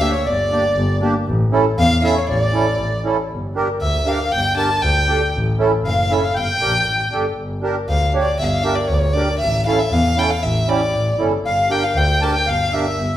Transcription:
0.00 A#3 D4 G4 E5
0.14 C#5
0.25 G1 D5
0.51 A#3 D4 G4
0.76 G1
1.01 A#3 D4 G4
1.27 A1
1.52 C#4 E4 A4
1.78 E2 F5
2.02 C#4 E4 A4 E5
2.14 C#5
2.18 C#5
2.29 A1 D5
2.53 C#4 E4 A4
2.79 A1
3.04 C#4 E4 A4
3.30 G1
3.55 D4 G4 A#4
3.81 D2 E5
4.06 D4 G4 A#4 F5
4.31 G1 G5
4.56 D4 G4 A#4 A5
4.82 D2 G5
5.07 D4 G4 A4
5.34 A1
5.59 C#4 E4 A4
5.84 F#1 F5
6.10 C#4 E4 A4 E5
6.21 F5
6.34 G1 G5
6.41 F5
6.50 G5
6.61 A#1 D4 G4 A#4
6.87 A1
7.12 G1 D4 G4 A4
7.38 G1
7.62 D4 G4 A#4
7.89 D2 F5
8.13 D4 G4 C#5
8.22 D5
8.39 G1 E5 F5
8.44 E5
8.49 F5
8.63 D4 G4 A#4 E5
8.75 D5
8.87 D2 C#5
8.94 D5
9.00 C#5
9.13 D4 G4 A#4 D5
9.39 A1 E5
9.66 C#4 E4 A4 F5
9.79 E5
9.91 E2 F5
10.17 C#4 E4 A4 G5
10.30 F5
10.43 A1 E5
10.68 C#4 E4 G4 D5
10.95 A1
11.19 G1 C#4 E4 A4
11.45 G1 F5
11.70 D4 G4 A#4 G5
11.84 F5
11.95 D2 G5
12.21 D4 G4 A#4 A5
12.33 G5
12.46 G1 F5
12.65 F5
12.72 D4 G4 A#4 E5
12.98 G1

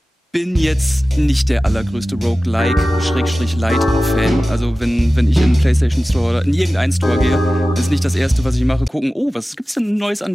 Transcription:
0.55 C2, kick, open hi-hat
1.11 closed hi-hat
1.66 G2, kick, open hi-hat
2.21 F2, closed hi-hat
2.59 D4 F#4 G4 A#4
2.77 E2, kick, open hi-hat
3.32 closed hi-hat
3.69 C#4 E4 G4 A4, open hi-hat
3.88 A1, kick, open hi-hat
4.25 snare
4.43 closed hi-hat
4.81 A1, open hi-hat
4.98 D2, kick, open hi-hat
5.36 snare
5.54 closed hi-hat
5.91 D2, open hi-hat
6.09 F2, kick, open hi-hat
6.65 closed hi-hat
7.02 C4 D#4 G4 G#4, open hi-hat
7.20 F2, kick, open hi-hat
7.76 closed hi-hat
8.13 open hi-hat
8.31 A#1, kick, open hi-hat

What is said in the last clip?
bin jetzt nicht der allergrößte Roguelike-Light-Fan. Also wenn, wenn ich in einen PlayStation Store oder in irgendeinen Store gehe, dann ist nicht das Erste, was ich mache, gucken, oh, was gibt's denn Neues an